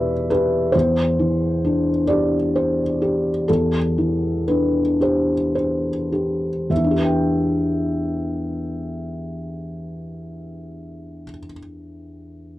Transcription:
Already playing: E2 B2 E4 G4 B4 D5 E5
0.30 G4 B4
0.72 E2 C5
1.19 E3
1.65 D4
2.08 G4 D5
2.56 C5
3.02 G4
3.48 E2 A4
3.98 E3
4.48 D4 B4
5.01 G4 C5
5.55 C5
6.12 G4
6.70 E2 E5
6.77 E3
6.84 D4
6.91 G4
6.98 B4
7.05 G5

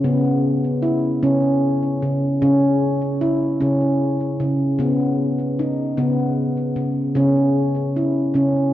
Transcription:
0.04 C#3 B3
0.82 E4
1.22 C#3 C#4
2.02 C#3
2.42 C#3 C#4
3.21 E4
3.61 C#3 C#4
4.40 C#3
4.79 C#3 B3
5.59 D#4
5.97 C#3 B3
6.76 C#3
7.15 C#3 C#4
7.96 E4
8.34 C#3 C#4

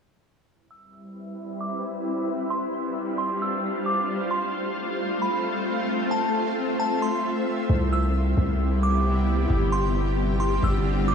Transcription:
0.48 G3 C4 E4 B4 E5
0.71 E6
1.61 D6
2.28 G3 D4 F4 C5 F5
2.50 C6
3.18 C6
3.42 E6
3.86 D6
4.09 A3 C4 F4
4.31 C6
5.22 B5
5.89 E5
6.11 A5
6.80 A5
7.02 C6
7.70 C2 C3 G3 B3 E4 G4
7.93 E6
8.37 C2
8.83 D6
9.50 G1 D3 G3 C4 F4
9.72 C6
10.40 C6
10.63 G1 E6
11.08 D6

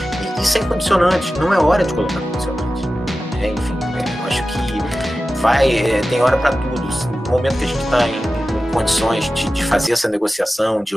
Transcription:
Already playing: D#3 F#3 B3 F#5
0.00 B1 B3 D#4 F#4 B4
0.12 B1 D#3, snare, closed hi-hat
0.25 B3 D#4 F#4 B4
0.37 B2 D#3 B3 D#4 F#4 A4 D#5, kick, closed hi-hat
0.49 D#5
0.61 B1 D#3, kick, closed hi-hat
0.74 F#3
0.86 B1 B3 D#4 F#4 B4 C#5, kick, closed hi-hat, mid tom
0.98 B1 B3
1.11 D#2 D#3 D#5, snare, closed hi-hat
1.23 F#4, mid tom
1.35 B1 D#3 C#5, closed hi-hat
1.48 D#5
1.60 B1 D#3 B3 D#4 F#4 A4 B4, kick, closed hi-hat
1.72 F#3, mid tom
1.84 B1 D#3, closed hi-hat
1.97 B1 B3 D#4 F#4 B4
2.09 B1 D#3, snare, closed hi-hat
2.21 B3 D#4 F#4 G#4
2.34 B2 D#3 B3 D#4 F#4 B4, kick, closed hi-hat
2.46 D#5
2.58 B1 D#3, kick, closed hi-hat
2.71 F#3
2.83 B1 B3 D#4 F#4 B4, closed hi-hat, mid tom
2.95 B1 B3
3.07 D#2 D#3, snare, closed hi-hat
3.20 F#4, mid tom
3.32 B1 D#3, kick, closed hi-hat
3.44 D#5
3.56 B1 D#3 G#3 B3 D#4 G#4 B4, kick, closed hi-hat
3.69 G#3, mid tom
3.81 B1 D#3 F#5, closed hi-hat
3.94 B1 B3 D#4 G#4 C#5
4.06 B1 D#3 G#5, snare, closed hi-hat
4.18 B3 D#4 G#4 B4
4.30 B2 D#3 B3 D#4 G#4 B4 G#5, kick, closed hi-hat
4.43 D#5
4.55 B1 D#3, kick, closed hi-hat
4.67 G#3
4.79 B1 D#3 B3 G#4 B4, kick, closed hi-hat, mid tom
4.92 B1 B3 E5
5.04 D#2 D#3, snare, closed hi-hat
5.17 G#4, mid tom
5.29 B1 D#3 C#4 D#4 F#4 B4 D#5, closed hi-hat
5.41 D#5
5.53 D#3, kick, closed hi-hat
5.66 B3, mid tom
5.78 B1 D#3, closed hi-hat
5.90 B1 C#4 D#4 F#4 B4
6.02 B1 D#3, snare, closed hi-hat
6.15 C#4 D#4 F#4 B4
6.27 B2 D#3 C#4 D#4 F#4 B4, kick, closed hi-hat
6.40 D#5
6.52 B1 D#3, kick, closed hi-hat, high tom
6.64 B3, high tom
6.76 B1 C#4 D#4 F#4 B4, closed hi-hat, mid tom
6.89 B1 C#4, mid tom
7.01 B1 D#3, closed hi-hat, mid tom
7.13 F#4, mid tom
7.25 D#2 D#3, closed hi-hat, floor tom
7.38 D#5, floor tom
7.50 E1 G#3 B3 E4 G#4 B4, kick, closed hi-hat, crash
7.63 mid tom
7.75 E1 C#4, closed hi-hat
7.87 E1 G#3 B3 E4 G#4 B4
7.99 E1, snare, closed hi-hat
8.11 G#3 B3 E4 G#4 B4
8.24 E2 D#4, kick, closed hi-hat
8.48 E1 G#3 B3 E4 G#4 B4, kick, closed hi-hat
8.73 E1, kick, closed hi-hat, mid tom, cowbell
8.85 E1 G#3 B3 E4 G#4 B4
8.98 G#1, snare, closed hi-hat
9.10 G#3 B3 E4 G#4 B4, mid tom
9.22 E1 A3 C#4 F#4 G#4 A4, closed hi-hat
9.47 kick, closed hi-hat
9.59 mid tom
9.71 E1, closed hi-hat
9.84 E1 A3 C#4 F#4 G#4 A4

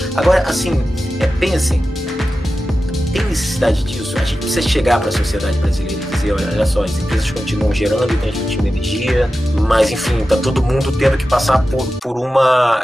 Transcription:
Already playing: G3 A#3 C4 D4 F4 A4 C5
0.12 closed hi-hat, tambourine
0.23 kick, clap, tambourine
0.36 G2, closed hi-hat, tambourine
0.47 G3 A#3 D4 F4 A4, muted fingered electric bass stroke, open hi-hat, tambourine
0.61 G1, closed hi-hat, tambourine
0.72 muted fingered electric bass stroke, kick, tambourine
0.85 D2, tambourine
0.97 G2, open hi-hat, tambourine
1.10 muted fingered electric bass stroke, closed hi-hat, tambourine
1.22 D2, kick, clap, tambourine
1.35 tambourine
1.46 D2, open hi-hat, tambourine
1.59 closed hi-hat, tambourine
1.70 F3 A3 C4 D4 A4, kick, tambourine
1.84 closed hi-hat, tambourine
1.96 open hi-hat, tambourine
2.08 clap, closed hi-hat, tambourine
2.20 kick, clap, tambourine
2.33 D2, closed hi-hat, tambourine
2.44 F3 A3 C4 D4 A4, muted fingered electric bass stroke, kick, open hi-hat, tambourine
2.57 A1, closed hi-hat, tambourine
2.69 A1, kick, tambourine
2.82 muted fingered electric bass stroke, closed hi-hat, tambourine
2.93 D2, open hi-hat, tambourine
3.06 A1, closed hi-hat, tambourine
3.18 kick, clap, tambourine
3.31 C2, closed hi-hat, tambourine
3.43 A1, open hi-hat, tambourine
3.56 A1, closed hi-hat, tambourine
3.67 G2 G3 A#3 D4 F4 A4 D5, kick, tambourine
3.81 closed hi-hat, tambourine
3.93 open hi-hat, tambourine
4.05 closed hi-hat, tambourine
4.17 kick, clap, tambourine
4.29 G2, closed hi-hat, tambourine
4.41 G3 A#3 D4 F4 A4, muted fingered electric bass stroke, open hi-hat, tambourine
4.54 G1, closed hi-hat, tambourine
4.66 muted fingered electric bass stroke, kick, tambourine
4.79 D2, tambourine
4.90 G2, open hi-hat, tambourine
5.03 muted fingered electric bass stroke, closed hi-hat, tambourine
5.15 D2, kick, clap, tambourine
5.29 tambourine
5.40 D2, open hi-hat, tambourine
5.53 closed hi-hat, tambourine
5.63 F3 A3 C4 D4 A4, kick, tambourine
5.77 closed hi-hat, tambourine
5.89 open hi-hat, tambourine
6.02 clap, closed hi-hat, tambourine
6.13 kick, clap, tambourine
6.26 D2, closed hi-hat, tambourine
6.37 F3 A3 C4 D4 A4, muted fingered electric bass stroke, open hi-hat, tambourine
6.51 A1, closed hi-hat, tambourine
6.63 A1, kick, tambourine
6.76 muted fingered electric bass stroke, tambourine
6.87 D2, open hi-hat, tambourine
7.00 A1, closed hi-hat, tambourine
7.12 D2, kick, clap, tambourine
7.25 A1, tambourine
7.36 muted fingered electric bass stroke, open hi-hat, tambourine
7.49 A1, closed hi-hat, tambourine
7.60 G2 G3 A#3 D4 F4 A4, kick, tambourine
7.74 closed hi-hat, tambourine
7.86 open hi-hat, tambourine
7.98 closed hi-hat, tambourine
8.10 kick, clap, tambourine
8.23 G2, closed hi-hat, tambourine
8.34 G3 A#3 D4 F4 A4, muted fingered electric bass stroke, open hi-hat, tambourine
8.48 G1, closed hi-hat, tambourine
8.59 muted fingered electric bass stroke, kick, tambourine
8.72 D2, tambourine
8.84 G2, open hi-hat, tambourine
8.97 muted fingered electric bass stroke, closed hi-hat, tambourine
9.08 D2, kick, clap, tambourine
9.22 tambourine
9.33 D2, open hi-hat, tambourine
9.46 closed hi-hat, tambourine
9.57 F3 A3 C4 D4 A4, kick, tambourine
9.71 closed hi-hat, tambourine
9.82 open hi-hat, tambourine
9.95 clap, closed hi-hat, tambourine
10.07 kick, clap, tambourine
10.20 D2, closed hi-hat, tambourine
10.31 F3 A3 C4 D4 A4, muted fingered electric bass stroke, open hi-hat, tambourine
10.44 A1, closed hi-hat, tambourine
10.56 A1, kick, tambourine
10.69 muted fingered electric bass stroke, tambourine
10.81 D2, open hi-hat, tambourine
10.93 A1, closed hi-hat, tambourine
11.05 kick, clap, tambourine
11.18 C2, tambourine
11.30 A1, open hi-hat, tambourine
11.43 A1, closed hi-hat, tambourine
11.54 G2 G3 A#3 D4 F4 A4 D5, kick, tambourine
11.67 closed hi-hat, tambourine
11.79 open hi-hat, tambourine
11.92 closed hi-hat, tambourine

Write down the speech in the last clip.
Agora, assim, é, pensem, tem necessidade disso? A gente precisa chegar para a sociedade brasileira e dizer, olha só, as empresas continuam gerando e transmitindo energia, mas enfim, está todo mundo tendo que passar por, por uma,